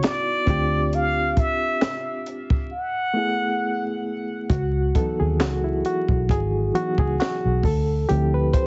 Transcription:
Already playing: B3 D#4 E4 F#4
0.03 D5, snare, clap, closed hi-hat
0.46 D2 C4 D4 F4 G4, kick, closed hi-hat
0.93 F5, closed hi-hat
1.37 E5, kick, closed hi-hat
1.82 snare, clap, closed hi-hat
2.26 closed hi-hat
2.50 kick
2.73 F#5
3.14 A3 B3 E4
3.18 G#4
4.50 C#2 F#4, kick, closed hi-hat
4.95 E3 F#3 B3 D#4 A4, kick, closed hi-hat
5.20 D#2 G#4
5.40 C#2 F#4, snare, clap, closed hi-hat
5.64 E4
5.85 F#4, closed hi-hat
6.08 B1, kick
6.29 G#1 G#4, kick, closed hi-hat
6.74 E3 F#3 B3 D#4 F#4, closed hi-hat
6.98 C#2 G#4, kick
7.20 F#4, snare, clap, closed hi-hat
7.45 B1
7.63 D2 A4, kick, open hi-hat
8.08 D2 F3 C4 E4 G4, closed hi-hat
8.34 B4
8.53 C5, kick, closed hi-hat

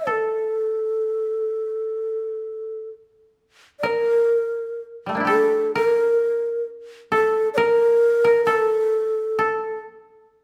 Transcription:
Already playing: E5 G5
0.07 A4
1.50 G#4
1.84 G4
3.79 A#4 D5
3.87 A#4
5.06 G3 A3
5.15 A#3 D4
5.20 E4
5.25 G4 A4
5.75 A#4
7.12 A4
7.54 A#4 D5
8.24 A#4
8.45 A4
9.39 A4

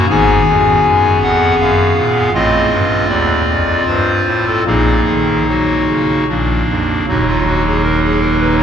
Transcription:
0.10 G#1 G#2 B3 G#4 G#5
0.47 F2
0.85 F#2
1.23 F2 F#5
1.60 F#2 F5
1.97 A#2
2.34 A1 A2 C4 F4 D#5
2.72 G2
3.09 D#2 D5
3.48 F2
3.87 G2 C5
4.26 A2
4.47 A4
4.66 A#1 A#2 A#3 D#4 G#4
5.09 D#3
5.49 F#3 F#4
5.89 C#3
6.29 A#1 A#2 A#3 D4
6.69 F2
7.08 D#1 D#2 F#3 A#3 D#4 F#4
7.29 F4
7.46 F#4
7.66 G#4
7.84 A#4
8.04 G#4
8.21 A#4
8.40 B4
8.59 C#5

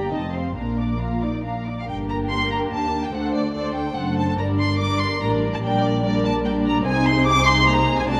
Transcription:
Already playing: G1 A#3 G4 D5 G5 A#5
0.10 F1 C4 D#4 D#5 A5
0.33 C4 C5 F5 C6
0.55 A#1 A#3 D4 A#4 F5 A#5
0.78 D5 D6
0.99 F4 F5 A#5
1.22 D#4 D5 D6
1.44 D4 F5 A#5
1.65 D#4 D5 D6
1.79 F5
1.87 G1 G2 A#3 D4 G4 A#4 G5
2.09 A#5
2.30 C6
2.51 A#5
2.71 D#2 A5
3.04 G5
3.13 D2 A3 D4 A4 C5 F#5
3.35 D5
3.54 A3 D4 A4 C5 D5
3.75 G5
3.95 F#1 F#2 A3 D4 A4 C5 F#5
4.18 A5
4.29 A5
4.37 G1 G2 G3 D4 A#4 D5 A#5
4.59 C6
4.79 G3 D4 A#4 D5 D6
5.00 C6
5.21 A1 A2 G3 D4 A#4 D5 A#5
5.53 A5
5.62 A#1 A#2 G3 D4 A#4 D5 G5
5.82 D5
6.04 G3 D4 A#4 D5
6.25 A5
6.45 G3 D4 A#4 D5 G5
6.67 A#5
6.85 C2 C3 C4 D#4 G#4 C5 G#5
7.06 C6
7.26 D6
7.46 C6
7.68 A#3 A#5
7.98 G#5
8.08 C2 C3 A3 D4 F#4 D5 A5

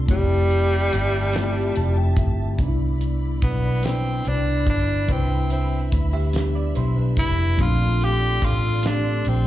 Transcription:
Already playing: A3 F4
0.08 F1 G3 A3 C4 E4 G4 E5 A5, kick, closed hi-hat
0.12 G4
0.50 closed hi-hat
0.93 G1, closed hi-hat
1.33 A3 C4 E4 F4, snare, closed hi-hat
1.44 G4
1.76 F1 A5, closed hi-hat
1.98 G5
2.17 G1 E5, kick, closed hi-hat
2.58 C2 G3 B3 D4 E4 D5 B5, kick, closed hi-hat
2.62 D#4
2.68 E4
3.01 closed hi-hat
3.42 B1 B3, kick, closed hi-hat
3.82 G3 C4 D4 E4 B4, snare, closed hi-hat
4.25 C2 D4, closed hi-hat
4.66 G1 D4, kick, closed hi-hat
5.07 C2 G3 D4 B4 E5, kick, closed hi-hat
5.11 C4 E4
5.50 C4, closed hi-hat
5.92 D2, kick, closed hi-hat
6.13 G4 E5
6.32 G3 B3 D4 G4, closed hi-hat
6.36 snare
6.55 D5
6.75 B1 E4 C5, closed hi-hat
6.97 D4 B4
7.17 F1 E4, kick, closed hi-hat
7.57 A#1 A3 C4 D4 F4 A4 D5 C6, kick, closed hi-hat
7.61 F4
8.01 G4, closed hi-hat
8.42 A1 F4, kick, closed hi-hat
8.83 A3 C4 D4 G4, snare, closed hi-hat
9.25 A#1 C4, closed hi-hat

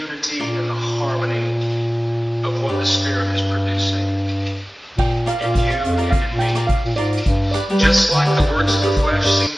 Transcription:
0.40 A#2 F4 A#4 D5
2.69 G2 G4 B4 D5
4.98 A#2 G5, kick, crash
5.26 F4 A#4 D5 F5, cross-stick, closed hi-hat
5.34 F5
5.41 A#2 F4 A#4 D5 F5, closed hi-hat
5.51 F5
5.55 F5, kick, closed hi-hat
5.66 F5, cross-stick
5.73 F5
5.81 F2 F5
5.85 F5, closed hi-hat
5.95 F4 A#4 D5 F5, closed hi-hat
6.11 F5, kick, closed hi-hat
6.28 A#2
6.39 F4 A#4 D5 G5, closed hi-hat
6.55 F4 A#4 D5, cross-stick, closed hi-hat
6.67 F5, kick, closed hi-hat
6.84 A#2
6.96 G#2 F4 A#4 D5, closed hi-hat
7.13 closed hi-hat
7.26 G2, kick, closed hi-hat
7.51 G4 B4 D5, cross-stick, closed hi-hat
7.70 G3 G4 B4 D5, closed hi-hat
7.81 B4, kick, closed hi-hat
7.97 cross-stick
8.09 D3 B4, closed hi-hat
8.26 G4 B4 D5, closed hi-hat
8.38 D5, kick, closed hi-hat
8.47 D5
8.54 G2 D5
8.62 D5
8.67 G4 B4 D5, closed hi-hat
8.76 D5
8.82 G4 B4 D5, cross-stick, closed hi-hat
8.91 D5
8.97 D5, kick, closed hi-hat
9.06 D5
9.11 G2
9.24 G2 G4 B4 D5, closed hi-hat
9.40 closed hi-hat

